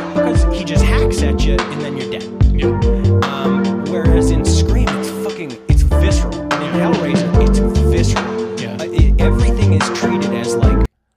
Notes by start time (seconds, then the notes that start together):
Already playing: F3 D4 E4 D5
0.15 F3 D4 E4 D5, closed hi-hat
0.35 kick, closed hi-hat
0.57 closed hi-hat
0.75 G1 G3 A#3 F4 A4, kick, closed hi-hat
0.98 closed hi-hat
1.18 D2, closed hi-hat
1.39 G1, closed hi-hat
1.59 clap, closed hi-hat
1.80 closed hi-hat
2.00 closed hi-hat
2.21 closed hi-hat
2.41 G1, kick, closed hi-hat
2.62 G1 G3 A#3 F4 A#4, closed hi-hat
2.82 kick, closed hi-hat
3.04 G2, closed hi-hat
3.23 clap, closed hi-hat
3.44 G3 A#3 F4 A#4, closed hi-hat
3.65 closed hi-hat
3.86 closed hi-hat
4.04 A1 G3 C4 E4 A4, kick, closed hi-hat
4.27 closed hi-hat
4.47 E2, closed hi-hat
4.68 A1, closed hi-hat
4.88 clap, closed hi-hat
5.08 closed hi-hat
5.29 closed hi-hat
5.50 closed hi-hat
5.70 D2, kick, closed hi-hat
5.91 D2 F3 D4 E4 D5, closed hi-hat
6.11 kick, closed hi-hat
6.32 C2, closed hi-hat
6.52 clap, closed hi-hat
6.73 F3 D4 E4 D5, closed hi-hat
6.93 snare, closed hi-hat
7.14 snare, closed hi-hat
7.33 G1 G3 A#3 F4 A4, kick, closed hi-hat, cabasa
7.56 closed hi-hat
7.75 D2, closed hi-hat, cabasa
7.97 G1, closed hi-hat, cabasa
8.17 clap, closed hi-hat, cabasa
8.38 closed hi-hat
8.57 closed hi-hat, cabasa
8.79 closed hi-hat, cabasa
8.98 G1, kick, closed hi-hat, cabasa
9.19 G1 G3 A#3 F4 A#4, closed hi-hat
9.39 kick, closed hi-hat, cabasa
9.61 G2, closed hi-hat, cabasa
9.80 clap, closed hi-hat, cabasa
10.02 G3 A#3 F4 A#4, closed hi-hat
10.22 closed hi-hat, cabasa
10.44 closed hi-hat, cabasa
10.62 A1 G3 C4 E4 A4, kick, closed hi-hat, cabasa